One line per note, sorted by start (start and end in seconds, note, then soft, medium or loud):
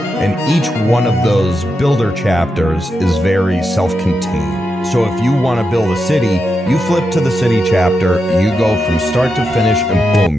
0.00 0.87 D#3 soft
0.00 0.15 F#3 soft
0.00 1.39 D#4 soft
0.00 0.14 F5 medium
0.14 0.27 B3 soft
0.14 0.23 F#5 medium
0.26 0.40 F#3 soft
0.38 0.51 D#3 soft
0.38 0.52 A#5 medium
0.49 0.63 F#3 soft
0.49 0.61 G#5 soft
0.61 0.75 B3 soft
0.61 0.67 F#5 medium
0.74 0.84 F#3 soft
0.74 0.79 F5 soft
0.85 1.36 B2 soft
0.85 0.99 D#3 soft
0.85 1.25 F#5 medium
0.98 1.11 F#3 soft
1.10 1.24 B3 soft
1.23 1.36 F#3 soft
1.23 1.36 D#5 soft
1.36 2.67 C#3 soft
1.36 1.51 C#3 soft
1.36 2.38 F#4 soft
1.36 2.37 C#5 soft
1.49 1.63 F#3 soft
1.62 1.76 A#3 soft
1.74 1.87 F#3 soft
1.87 1.93 D#3 soft
2.00 2.12 F3 soft
2.12 2.37 F#3 soft
2.38 2.51 G#3 soft
2.38 2.64 F4 soft
2.51 2.66 F#3 soft
2.64 2.88 F3 soft
2.64 2.89 G#4 soft
2.89 5.69 F#2 soft
2.89 3.34 A#3 soft
2.89 2.96 A#4 soft
2.89 3.35 F#5 soft
3.02 3.14 B4 soft
3.12 3.35 C#5 soft
3.36 3.87 A#3 soft
3.36 3.41 A#4 soft
3.36 3.87 F#5 soft
3.50 3.63 D#5 soft
3.62 3.87 C#5 soft
3.85 4.34 D#4 soft
3.85 4.24 A#4 soft
3.85 4.32 B5 soft
4.22 5.27 G#4 soft
4.32 5.73 F4 soft
4.32 5.75 B5 soft
5.51 5.72 G#4 soft
5.73 8.49 F#2 soft
5.73 6.19 F#4 soft
5.73 5.78 A#4 medium
5.73 6.18 A#5 soft
5.86 5.98 B4 soft
5.97 6.22 C#5 medium
6.18 6.28 F#4 soft
6.18 6.34 A#4 medium
6.18 6.65 A#5 soft
6.32 6.45 D#5 medium
6.42 6.68 F4 soft
6.42 6.68 C#5 medium
6.66 6.91 D#4 soft
6.66 7.02 B4 medium
6.66 7.13 A5 soft
6.90 7.14 F4 soft
7.01 8.07 A#4 medium
7.12 8.05 F#4 soft
7.12 8.05 A#5 soft
8.05 8.52 F#4 soft
8.05 8.48 C#5 medium
8.05 8.52 A#5 soft
8.47 8.53 F5 medium
8.52 9.90 D#2 medium
8.52 9.90 F#4 medium
8.52 9.25 D#5 medium
8.52 9.90 A#5 soft
9.23 9.46 F#5 medium
9.47 9.92 F5 medium
9.93 10.27 G#2 medium
9.93 10.27 G#4 soft
9.93 10.27 D#5 medium
9.93 10.27 B5 medium